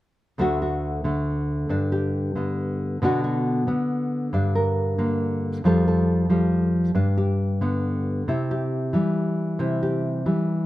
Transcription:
0.38 D2 D3 A3 D4 F#4
0.62 F#4
1.04 D3 A3
1.69 G2 D4
1.92 G4
2.35 D3 B3
3.02 B2 D3 B3 D4 F#4
3.24 F#4
3.67 D3 B3
4.33 G2 D4
4.55 A#4
4.98 D3 A#3
5.64 F2 F3 G3 A4
5.88 A4
6.29 F3 G3
6.95 G2 D4
7.17 G4
7.61 D3 B3
8.28 C3 E4
8.51 G4
8.93 E3 G3
9.59 C3 E4
9.83 G4
10.26 E3 G3

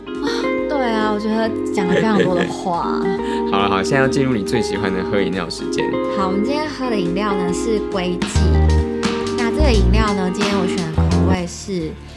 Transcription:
0.07 C4 D#4 F4 G#4
0.27 A#4
0.41 C4 D#4 F4 G#4 C5
1.31 C4 D#4 F4 G#4
1.78 C4 D#4 F4 G#4
1.82 G#4
2.82 A#3 D4 D#4 G4
3.05 G4
3.19 A#4
3.52 A#3 D4 D#4 G4
4.55 G#4
4.74 A#3 D4 D#4 G4
5.58 C4 D#4 F4 G#4
5.79 A#4
5.93 C4 D#4 F4 G#4 C5
6.83 C4 D#4 F4 G#4
7.31 C4 D#4 F4 G#4
8.22 snare
8.34 D#2 A#3 D4 D#4 G4, closed hi-hat
8.55 G4
8.68 A#4, closed hi-hat
9.04 A#3 D4 D#4 G4, snare, clap, closed hi-hat
9.27 closed hi-hat
9.38 closed hi-hat
9.60 C2
9.73 A#1, closed hi-hat
10.06 G#4, closed hi-hat
10.27 A#3 D4 D#4 G4
10.42 snare, clap, closed hi-hat
10.78 closed hi-hat
10.98 E2
11.10 F2 C4 D#4 F4 G#4, closed hi-hat
11.30 A#4

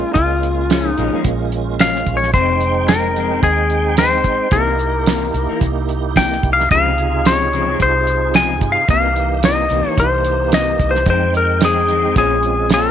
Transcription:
Already playing: G#3 A#3 C#4 F4
0.14 C#2 F4, kick, closed hi-hat
0.43 closed hi-hat
0.70 A#2 F3 G#3 C#4, snare, closed hi-hat, tambourine
0.88 D#4
0.98 A#1 A#2 F3 G#3 C#4, closed hi-hat
1.13 F3 G#3 C#4
1.24 A#1, kick, closed hi-hat
1.52 closed hi-hat
1.79 A#2 F3 G#3 C#4 F5, snare, closed hi-hat, tambourine
1.95 snare
2.06 A#1, kick, closed hi-hat
2.17 C#5
2.23 snare
2.33 F1 F2 D#3 G#3 C4 D#4 C5 G5, kick, closed hi-hat
2.61 closed hi-hat
2.88 F2 D#3 G#3 C4 A#4, snare, closed hi-hat, tambourine
3.16 F2 D#3 G#3 C4, closed hi-hat
3.31 D#3 G#3 C4
3.43 D#2 G#4, kick, closed hi-hat
3.70 closed hi-hat
3.97 F2 D#3 G#3 C4 C5, snare, closed hi-hat, tambourine
4.24 A#1, kick, closed hi-hat
4.51 C2 C3 E3 A#3 D#4 E4 G4 A#4, kick, closed hi-hat
4.79 closed hi-hat
5.06 C3 E3 A#3 D#4, snare, closed hi-hat, tambourine
5.34 C2, closed hi-hat
5.49 E3 A#3 D#4
5.61 C2, kick, closed hi-hat
5.89 closed hi-hat
6.16 C3 E3 A#3 D#4 G5, kick, snare, closed hi-hat, tambourine
6.32 snare
6.43 C2, kick, closed hi-hat
6.53 F5
6.60 snare
6.70 C#2 C3 C#3 F3 G#3 C4 D#4 F4 G#4 F5, kick, closed hi-hat
6.98 closed hi-hat
7.25 C#3 F3 G#3 C4 C#5, snare, closed hi-hat, tambourine
7.53 C#3 F3 G#3 C4, closed hi-hat
7.68 F3 G#3 C4
7.79 C2 C5, kick, closed hi-hat
8.07 closed hi-hat
8.34 C#3 F3 G#3 C4 G#5, snare, closed hi-hat, tambourine
8.61 G2, kick, closed hi-hat
8.72 F5
8.88 C2 C3 E3 A#3 D#4 G4 F5, kick, closed hi-hat
9.16 closed hi-hat
9.43 C3 E3 A#3 D#4 D#5, snare, closed hi-hat, tambourine
9.70 C2 C3 E3 A#3 D#4, closed hi-hat
9.85 E3 A#3 D#4 C#5
9.97 C2 C5, kick, closed hi-hat
10.24 closed hi-hat
10.52 C3 E3 A#3 D#4 D#5, snare, closed hi-hat, tambourine
10.79 C2, kick, closed hi-hat
10.91 C5
10.95 snare
11.06 F2 D#3 G#3 C4 D#4 G5, kick, closed hi-hat
11.10 C5
11.34 A#4, closed hi-hat
11.61 F2 D#3 G#3 C4, snare, closed hi-hat, tambourine
11.65 G#4
11.89 F2 D#3 G#3 C4, closed hi-hat
12.04 D#3 G#3 C4
12.16 A#1 A#2 G#3 C4 C#4 F4 G#4, kick, closed hi-hat
12.43 closed hi-hat
12.70 A#2 G#3 C#4 F4, snare, closed hi-hat, tambourine
12.74 A#4

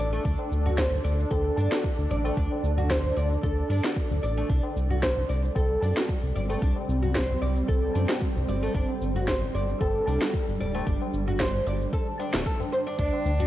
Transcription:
Already playing: D4 A4 D5
0.00 A1 D5
0.13 A3, cabasa
0.25 D2 D4, kick, cabasa
0.39 tabla na
0.51 D2, tabla tin, cabasa
0.66 F#4, tabla ge, cabasa
0.78 C5, kick, snare, cabasa
0.92 tabla ge
1.04 D2 D5, cabasa
1.20 cabasa
1.31 D2 A4, kick, tabla na, cabasa
1.57 G2 D4, cabasa
1.72 F#4, snare, tabla na, cabasa
1.84 kick, cabasa
1.98 D2, cabasa
2.10 A1 D5, tabla ge, cabasa
2.24 A3, tabla na, tabla tin, cabasa
2.37 D2 D4, kick, cabasa
2.52 tabla na
2.63 D2, tabla tin, cabasa
2.78 F#4, tabla ge, cabasa
2.90 C5, kick, snare, cabasa
3.04 tabla ge, cabasa
3.17 D2 D5, cabasa
3.32 cabasa
3.43 D2 A4, kick, cabasa
3.70 G2 D4, cabasa
3.84 F#4, snare, tabla tin, cabasa
3.96 kick, cabasa
4.11 D2, tabla ge, cabasa
4.23 A1 D5, cabasa
4.37 A3, cabasa
4.49 C2 G3 C4 D4, kick, cabasa
4.63 tabla na
4.76 C2, tabla tin, cabasa
4.89 F#4, tabla ge, cabasa
5.02 C5, kick, snare, cabasa
5.16 tabla ge
5.29 C2 D5, cabasa
5.45 cabasa
5.55 C2 A4, kick, tabla na, cabasa
5.82 F#2 D4, cabasa
5.97 F#4, snare, tabla na, cabasa
6.09 kick, cabasa
6.23 C2, cabasa
6.35 G1 D5, tabla ge, cabasa
6.49 A3, tabla na, tabla tin, cabasa
6.62 C2 D4 C5, kick, cabasa
6.76 tabla na
6.88 C2, tabla tin, cabasa
7.03 F#4, tabla ge, cabasa
7.15 C5, kick, snare, cabasa
7.30 tabla ge
7.42 C2 D5, cabasa
7.56 cabasa
7.68 C2 A4, kick, cabasa
7.95 F#2 D4, cabasa
8.09 F#4, snare, tabla tin, cabasa
8.21 kick, cabasa
8.36 C2, tabla ge, cabasa
8.48 G1 D5, cabasa
8.62 A3, cabasa
8.75 G1 G3 D4 A4, kick, cabasa
8.89 tabla na
9.01 G1, tabla tin, cabasa
9.15 F#4, tabla ge, cabasa
9.28 C5, kick, snare, cabasa
9.41 tabla ge
9.54 G1 D5, cabasa
9.69 cabasa
9.80 G1 A4, kick, tabla na, cabasa
10.07 C2 D4, cabasa
10.21 F#4, snare, tabla na, cabasa
10.34 kick, cabasa
10.48 G1, cabasa
10.60 D1 D5, tabla ge, cabasa
10.74 A3, tabla na, tabla tin, cabasa
10.87 G1 D4, kick, cabasa
11.02 tabla na, cabasa
11.13 G1, tabla tin, cabasa
11.28 F#4, tabla ge, cabasa
11.40 C5, kick, snare, cabasa
11.55 tabla ge, cabasa
11.66 G1 D5, cabasa
11.81 cabasa
11.93 A4, kick, cabasa
12.19 D4, tabla na, cabasa
12.33 D1 A3, snare, tabla tin, cabasa
12.46 A4, kick, cabasa
12.60 tabla na, tabla ge, cabasa
12.73 C5, cabasa
12.87 D4, cabasa
12.99 D2 D4 A4 D5, kick, closed hi-hat, cabasa
13.13 tabla na
13.25 D2, tabla tin, cabasa
13.39 F#4, closed hi-hat, tabla ge, cabasa

